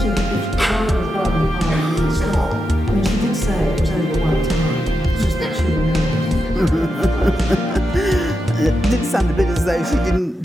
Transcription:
0.00 0.14 F1 medium
0.00 0.85 G#3 medium
0.00 0.85 C4 medium
0.00 0.90 F4 loud
0.00 0.86 G4 medium
0.16 0.32 F1 loud
0.16 0.23 F5 loud
0.16 snare loud
0.16 closed hi-hat loud
0.34 0.50 C4 medium
0.34 mid tom medium
0.52 0.68 F1 loud
0.52 0.59 F4 medium
0.52 kick medium
0.52 closed hi-hat medium
0.70 0.86 F1 medium
0.70 0.86 G#4 medium
0.89 1.04 D#1 loud
0.89 6.63 D#3 medium
0.89 6.63 A#3 medium
0.89 6.63 F4 medium
0.89 0.99 G4 medium
0.89 1.99 G4 loud
0.89 6.63 G4 medium
0.89 kick loud
0.89 closed hi-hat medium
1.07 1.13 A#4 medium
1.25 1.40 D#1 loud
1.25 1.31 A#3 medium
1.25 closed hi-hat medium
1.43 1.58 D#1 medium
1.43 1.53 G4 loud
1.61 1.76 D#1 loud
1.61 1.71 A#3 medium
1.61 snare loud
1.61 closed hi-hat loud
1.79 1.89 D#4 medium
1.97 2.12 D#1 medium
1.97 2.13 F4 loud
1.97 2.91 A#4 loud
1.97 closed hi-hat medium
2.15 2.31 D#1 medium
2.15 2.21 G4 loud
2.15 kick medium
2.33 2.49 D#1 loud
2.33 2.40 A#4 loud
2.33 kick loud
2.33 closed hi-hat medium
2.51 2.67 A#3 medium
2.51 mid tom medium
2.69 2.85 D#2 loud
2.69 2.76 D#4 medium
2.69 closed hi-hat medium
2.87 3.03 D#1 medium
2.87 3.03 F4 medium
2.87 mid tom medium
3.05 3.21 D#1 loud
3.05 3.16 G4 medium
3.05 6.69 C5 loud
3.05 snare loud
3.05 closed hi-hat medium
3.24 3.30 A#4 medium
3.42 3.57 D#1 loud
3.42 3.48 A#3 medium
3.42 closed hi-hat medium
3.60 3.75 D#1 medium
3.60 3.70 G4 loud
3.78 3.93 D#1 loud
3.78 3.88 A#3 medium
3.78 kick loud
3.78 closed hi-hat medium
3.96 4.06 D#4 medium
4.14 4.29 D#1 medium
4.14 4.30 F4 loud
4.14 closed hi-hat medium
4.32 4.47 D#1 medium
4.32 4.38 G4 loud
4.50 4.65 D#1 loud
4.50 4.56 A#4 loud
4.50 snare loud
4.50 closed hi-hat medium
4.68 4.84 A#3 medium
4.86 5.02 D#1 medium
4.86 4.93 D#4 medium
4.86 closed hi-hat medium
5.04 5.20 D#1 medium
5.04 5.20 F4 medium
5.04 kick loud
5.04 mid tom medium
5.23 5.38 D#1 loud
5.23 5.33 G4 medium
5.23 kick loud
5.23 closed hi-hat medium
5.41 5.47 A#4 medium
5.59 5.74 D#2 loud
5.59 5.65 F4 medium
5.59 closed hi-hat medium
5.77 5.92 D#1 medium
5.77 5.87 D#4 loud
5.95 6.10 D#1 loud
5.95 6.05 D#4 loud
5.95 snare loud
5.95 closed hi-hat loud
6.13 6.28 A#3 loud
6.13 mid tom medium
6.31 6.46 D#1 medium
6.31 6.41 A#3 loud
6.31 kick medium
6.31 closed hi-hat medium
6.49 6.64 D#1 medium
6.49 6.64 A#3 loud
6.67 6.82 A#1 loud
6.67 10.20 F3 medium
6.67 6.77 A#3 medium
6.67 9.53 A#3 medium
6.67 7.77 F4 loud
6.67 10.20 D5 loud
6.67 kick loud
6.67 closed hi-hat medium
6.85 6.95 D4 medium
7.03 7.18 A#1 loud
7.03 7.21 D4 loud
7.03 7.19 F4 loud
7.03 7.21 F4 loud
7.03 7.21 A#4 medium
7.03 7.21 D5 loud
7.03 closed hi-hat medium
7.21 7.36 A#1 medium
7.21 7.27 A#4 loud
7.39 7.55 A#1 loud
7.39 7.46 D5 loud
7.39 snare loud
7.39 closed hi-hat medium
7.57 7.73 A#3 medium
7.57 8.07 D4 loud
7.57 8.07 F4 medium
7.57 8.07 A#4 medium
7.57 8.07 G5 loud
7.75 7.91 A#1 medium
7.75 7.82 D4 medium
7.75 8.69 D4 loud
7.75 closed hi-hat medium
7.93 8.09 A#1 medium
7.93 8.09 F4 medium
7.93 kick medium
8.12 8.27 A#1 loud
8.12 8.30 D4 medium
8.12 8.30 F4 medium
8.12 8.22 A#4 medium
8.12 8.30 A#4 medium
8.12 8.30 C5 loud
8.12 kick loud
8.12 closed hi-hat medium
8.30 8.36 D5 medium
8.30 mid tom medium
8.48 8.63 A#2 loud
8.48 8.54 A#3 medium
8.48 closed hi-hat medium
8.66 8.81 A#1 medium
8.66 8.95 D4 medium
8.66 8.95 F4 medium
8.66 8.76 A#4 medium
8.66 8.95 A#4 medium
8.66 8.95 D5 medium
8.66 mid tom medium
8.84 8.99 A#1 loud
8.84 8.94 A#3 medium
8.84 10.20 F4 loud
8.84 snare loud
8.84 closed hi-hat medium
9.02 9.12 D4 medium
9.20 9.35 A#1 loud
9.20 9.36 F4 loud
9.20 closed hi-hat medium
9.38 9.53 A#1 medium
9.38 9.88 D4 loud
9.38 9.88 F4 medium
9.38 9.88 A#4 medium
9.38 9.44 A#4 loud
9.38 9.88 G5 loud
9.56 9.72 A#1 loud
9.56 10.20 C4 medium
9.56 9.63 D5 loud
9.56 kick loud
9.56 closed hi-hat medium
9.74 9.90 A#3 medium
9.92 10.08 A#1 loud
9.92 9.99 D4 medium
9.92 10.11 D4 loud
9.92 10.11 F4 medium
9.92 10.11 A#4 medium
9.92 10.11 D5 loud
9.92 closed hi-hat medium
10.10 10.20 A#1 medium
10.10 10.20 F4 medium

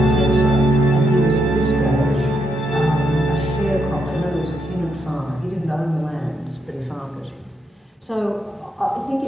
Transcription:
0.00 8.58 C#2 medium
0.00 8.49 C#3 medium
0.00 8.58 C#3 medium
0.00 8.49 A3 medium
0.00 8.48 C#4 medium
0.00 8.50 F#4 medium
0.00 8.49 A4 medium
0.00 8.49 C#5 medium

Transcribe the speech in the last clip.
and fencer, and he was at this stage um, a sharecropper, in other words, a tenant farmer. He didn't own the land, but he farmed it. So I I think